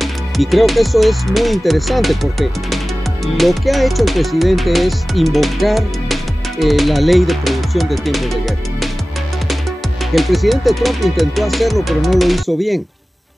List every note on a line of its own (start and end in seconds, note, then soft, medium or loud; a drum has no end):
0.00 0.84 C#2 loud
0.00 4.37 F#3 medium
0.00 1.68 B3 medium
0.00 1.66 D4 medium
0.00 1.67 B4 medium
0.00 snare loud
0.00 closed hi-hat loud
0.09 snare soft
0.09 closed hi-hat soft
0.18 closed hi-hat medium
0.35 kick loud
0.35 closed hi-hat loud
0.52 snare medium
0.52 closed hi-hat medium
0.69 snare loud
0.69 closed hi-hat loud
0.77 closed hi-hat soft
0.86 1.01 B1 loud
0.86 kick loud
0.86 closed hi-hat medium
1.02 1.52 B1 medium
1.02 snare soft
1.02 closed hi-hat loud
1.19 closed hi-hat medium
1.28 closed hi-hat soft
1.36 snare loud
1.36 closed hi-hat loud
1.45 snare soft
1.45 snare medium
1.45 closed hi-hat soft
1.53 closed hi-hat medium
1.70 2.03 F#1 loud
1.70 4.39 C#4 medium
1.70 9.80 E4 medium
1.70 1.78 F#4 medium
1.70 4.39 A4 medium
1.70 kick loud
1.70 closed hi-hat loud
1.87 1.95 F#4 medium
1.87 snare medium
1.87 closed hi-hat medium
2.04 2.54 F#1 loud
2.04 2.12 F#5 loud
2.04 snare loud
2.04 closed hi-hat loud
2.13 closed hi-hat soft
2.21 2.29 A4 medium
2.21 kick loud
2.21 closed hi-hat medium
2.38 2.46 F#5 loud
2.38 kick loud
2.38 closed hi-hat loud
2.55 2.71 F#1 loud
2.55 closed hi-hat medium
2.64 snare soft
2.64 closed hi-hat soft
2.72 3.55 G1 loud
2.72 snare loud
2.72 closed hi-hat loud
2.80 snare medium
2.80 closed hi-hat soft
2.89 3.01 F#4 loud
2.89 closed hi-hat medium
3.06 3.14 F#5 medium
3.06 kick loud
3.06 closed hi-hat loud
3.23 closed hi-hat medium
3.40 snare loud
3.40 closed hi-hat loud
3.48 closed hi-hat soft
3.57 3.72 F#1 loud
3.57 kick loud
3.57 closed hi-hat medium
3.74 4.23 F#1 medium
3.74 3.82 F#5 loud
3.74 snare medium
3.74 closed hi-hat medium
3.91 4.03 F#4 medium
3.91 closed hi-hat medium
3.99 kick loud
3.99 closed hi-hat soft
4.07 4.16 F#4 medium
4.07 snare loud
4.07 closed hi-hat medium
4.16 snare medium
4.16 closed hi-hat soft
4.24 4.36 F#4 loud
4.24 closed hi-hat medium
4.41 4.74 E1 loud
4.41 7.10 G3 medium
4.41 7.10 B3 medium
4.41 4.49 F#4 medium
4.41 7.10 B4 medium
4.41 kick loud
4.41 closed hi-hat medium
4.58 4.66 F#4 medium
4.58 snare medium
4.58 closed hi-hat medium
4.75 5.25 E1 medium
4.75 4.83 F#5 loud
4.75 snare loud
4.75 closed hi-hat loud
4.84 closed hi-hat soft
4.92 5.00 A4 medium
4.92 kick loud
4.92 closed hi-hat medium
5.09 5.17 F#5 loud
5.09 kick loud
5.09 closed hi-hat loud
5.26 5.42 E1 medium
5.26 closed hi-hat medium
5.35 snare soft
5.35 closed hi-hat soft
5.43 6.26 F#1 loud
5.43 snare loud
5.43 closed hi-hat medium
5.52 snare medium
5.52 closed hi-hat soft
5.60 5.72 F#4 loud
5.60 closed hi-hat medium
5.77 5.85 F#5 medium
5.77 kick loud
5.77 closed hi-hat medium
5.94 closed hi-hat medium
6.11 snare loud
6.11 closed hi-hat medium
6.19 closed hi-hat soft
6.28 6.43 E1 medium
6.28 kick loud
6.28 closed hi-hat medium
6.45 6.53 F#5 loud
6.45 snare soft
6.45 closed hi-hat medium
6.53 closed hi-hat soft
6.62 7.11 E1 loud
6.62 6.67 F#4 loud
6.62 closed hi-hat medium
6.70 kick loud
6.70 closed hi-hat soft
6.79 snare loud
6.79 closed hi-hat medium
6.87 snare soft
6.87 closed hi-hat soft
6.96 7.04 F#5 loud
6.96 kick medium
6.96 closed hi-hat medium
7.13 7.45 D2 loud
7.13 9.81 A3 medium
7.13 12.43 D4 medium
7.13 7.21 F#4 medium
7.13 9.81 A4 medium
7.13 kick loud
7.13 closed hi-hat medium
7.29 7.38 F#4 medium
7.29 snare medium
7.29 closed hi-hat medium
7.46 7.96 D2 loud
7.46 7.54 F#5 loud
7.46 snare loud
7.46 closed hi-hat medium
7.55 closed hi-hat soft
7.63 7.71 A4 medium
7.63 kick loud
7.63 closed hi-hat medium
7.80 7.88 F#5 loud
7.80 kick loud
7.80 closed hi-hat medium
7.97 8.13 D2 loud
7.97 closed hi-hat medium
8.06 snare soft
8.06 closed hi-hat soft
8.14 8.98 E1 loud
8.14 snare loud
8.14 closed hi-hat medium
8.23 snare soft
8.23 closed hi-hat soft
8.31 8.43 F#4 loud
8.31 closed hi-hat medium
8.48 8.56 F#5 medium
8.48 kick loud
8.48 closed hi-hat medium
8.65 closed hi-hat medium
8.82 snare loud
8.82 closed hi-hat loud
8.91 closed hi-hat soft
8.99 9.15 D2 medium
8.99 kick loud
8.99 closed hi-hat medium
9.16 9.65 D2 medium
9.16 9.24 C#5 loud
9.16 snare soft
9.16 closed hi-hat medium
9.33 9.45 F#4 medium
9.33 closed hi-hat medium
9.41 kick loud
9.41 closed hi-hat soft
9.50 9.58 F#4 medium
9.50 snare loud
9.50 closed hi-hat loud
9.58 snare soft
9.58 closed hi-hat soft
9.67 9.79 F#4 loud
9.67 closed hi-hat medium
9.84 10.16 B1 loud
9.84 12.43 B3 medium
9.84 12.43 F#4 medium
9.84 9.92 F#4 medium
9.84 12.43 B4 medium
9.84 kick loud
9.84 closed hi-hat loud
10.01 10.09 F#4 medium
10.01 snare medium
10.01 closed hi-hat medium
10.18 10.67 B1 medium
10.18 10.26 F#5 loud
10.18 snare loud
10.18 closed hi-hat loud
10.26 closed hi-hat soft
10.35 10.43 A4 medium
10.35 kick loud
10.35 closed hi-hat medium
10.52 10.60 F#5 loud
10.52 kick loud
10.52 closed hi-hat loud
10.69 10.84 B1 medium
10.69 closed hi-hat medium
10.77 snare soft
10.77 closed hi-hat soft
10.85 11.44 C#2 loud
10.85 snare loud
10.85 closed hi-hat loud
10.94 snare soft
10.94 closed hi-hat soft
11.02 11.14 F#4 loud
11.02 closed hi-hat medium
11.19 11.27 F#5 medium
11.19 kick loud
11.19 closed hi-hat loud
11.36 snare medium
11.36 closed hi-hat medium
11.44 11.69 C2 loud
11.53 snare loud
11.53 closed hi-hat loud
11.62 closed hi-hat soft
11.70 11.86 B1 medium
11.70 kick loud
11.70 closed hi-hat medium
11.87 12.37 B1 loud
11.87 11.95 C#5 loud
11.87 snare medium
11.87 closed hi-hat loud
12.04 12.16 F#4 medium
12.04 closed hi-hat medium
12.13 kick loud
12.13 closed hi-hat soft
12.21 12.29 F#4 medium
12.21 snare medium
12.21 closed hi-hat loud
12.30 snare medium
12.30 closed hi-hat soft
12.38 12.43 F#4 loud
12.38 kick medium
12.38 closed hi-hat medium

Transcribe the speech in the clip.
Y creo que eso es muy interesante porque lo que ha hecho el presidente es invocar eh, la ley de producción de tiempos de guerra. El presidente Trump intentó hacerlo, pero no lo hizo bien.